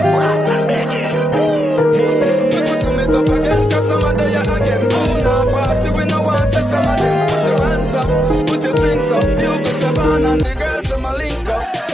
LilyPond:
<<
  \new Staff \with { instrumentName = "Grand piano" } { \time 4/4 \key dis \phrygian \tempo 4 = 138 g'8 gis'8 ais'4. b'8 gis'4 | ais'8 b'8 cis''4 r8 b'8 ais'4 | gis'8 ais'8 b'4. cis''8 ais'4 | b'8 cis''8 dis''4. cis''8 dis''8 e''8 |
g'8 gis'8 ais'4. b'8 gis'4 | ais'8 b'8 cis''4 r8 b'8 ais'4 | }
  \new Staff \with { instrumentName = "Synth keys" } { \clef bass \time 4/4 \key dis \phrygian dis4 g8 ais4 dis8 dis'8 dis'8 | dis4 g8 ais4 dis8 dis'8 dis'8 | gis,4 fis8 gis4 gis,8 b8 b8 | gis,4 fis8 gis4 gis,8 b8 b8 |
dis4 g8 ais4 dis8 dis'8 dis'8 | dis4 g8 ais4 dis8 dis'8 dis'8 | }
>>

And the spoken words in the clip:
Brass and Biggie. Hey, it up again, cause some are again. Oh, no party, we no want to see some of them. Put your hands up drinks up. You go Siobhan and the girls, them a link up.